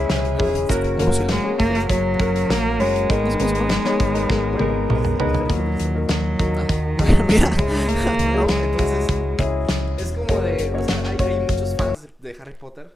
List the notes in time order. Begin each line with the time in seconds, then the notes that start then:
Already playing: G#3 C#4 E4 G#4 B4
0.09 C#2 G#3 C#4 E4 G#4 E5, snare, closed hi-hat
0.25 closed hi-hat
0.38 E1 G#3 C#4 E4 G#4, kick, open hi-hat
0.42 G#4
0.55 closed hi-hat
0.68 F#1 C#3 F#3 A#3 C#4 F#4 A#4, kick, closed hi-hat
0.84 closed hi-hat
0.99 F#1 A#3 C#4 F#4 A#4, closed hi-hat
1.14 C#4 F#4 A#4, closed hi-hat
1.29 G#3, snare, closed hi-hat
1.44 A#3 C#4 F#4 G#4
1.59 F#1 A#3, kick, closed hi-hat
1.75 C#4 F#4 A#4, closed hi-hat
1.89 F#1 F#3 A#3 C#4 F#4 C#5, kick, closed hi-hat
2.19 F#1 F#3 A#3 C#4 F#4 A#4, kick, closed hi-hat
2.36 closed hi-hat
2.49 A#1 F#3 A#3 C#4 F#4 A#4, snare, closed hi-hat
2.79 F#1 F#3 G#3 A#3 C#4 F#4 A#4 C#5, open hi-hat
2.96 closed hi-hat
3.09 G#1 G#2 D#3 G#3 B3 D#4 G#4 A#4, kick, closed hi-hat
3.39 G#1 B3 D#4 G#4 B4, closed hi-hat
3.54 G#3 B3 D#4 A#4, closed hi-hat
3.69 snare, closed hi-hat
3.85 B3 D#4 G#4 C#5, snare, closed hi-hat
4.00 G#1, kick, closed hi-hat
4.14 G#3 B3 D#4 A#4, closed hi-hat
4.29 G#1 B3 D#4 G#4 A#4, kick, snare
4.59 G#1 G#3 B3 D#4 G#4 A#4, high tom
4.89 B1 G#3 B3 D#4 A#4, mid tom
5.05 mid tom
5.19 C#2 G#3 B3 D#4 G#4 A#4 B4, floor tom
5.34 floor tom
5.50 D#2 A#2 F#3 A#3 D#4 F#4 A#4, kick, closed hi-hat
5.79 D#2, closed hi-hat
5.95 A#3 D#4 F#4 A#4
6.09 D#2 F#3, snare, closed hi-hat
6.39 D#2 A#3 D#4 F#4 A#4, kick, closed hi-hat
6.69 D#2 D#3, kick, closed hi-hat
6.98 D#2 F#3 A#3 D#4 F#4 G#4, kick, closed hi-hat
7.29 D#2, snare, closed hi-hat
7.57 C#2 G#2 G#3 C#4 E4 G#4, kick, closed hi-hat
7.87 A#3, closed hi-hat
8.19 C#2, closed hi-hat
8.34 G#3 C#4 E4 G#4
8.48 C#2 G#3, snare, closed hi-hat
8.78 C#2 G#3 C#4 E4 F#4, kick, closed hi-hat
9.09 C#2, kick, closed hi-hat
9.39 C#2 G#3 C#4 E4 G#4, kick, closed hi-hat
9.69 C#2, snare, closed hi-hat
9.98 E1, closed hi-hat
10.29 F#1 C#3 A#3 C#4 F#4 A#4, kick, closed hi-hat
10.58 F#1, closed hi-hat
10.74 A#3 C#4 F#4 C#5
10.88 F#1, snare, closed hi-hat
11.04 snare
11.19 F#1 A#3 C#4 F#4 C#5, kick, closed hi-hat
11.49 F#1, kick, closed hi-hat
11.79 F#1 A#3 C#4 F#4 C#5, kick, closed hi-hat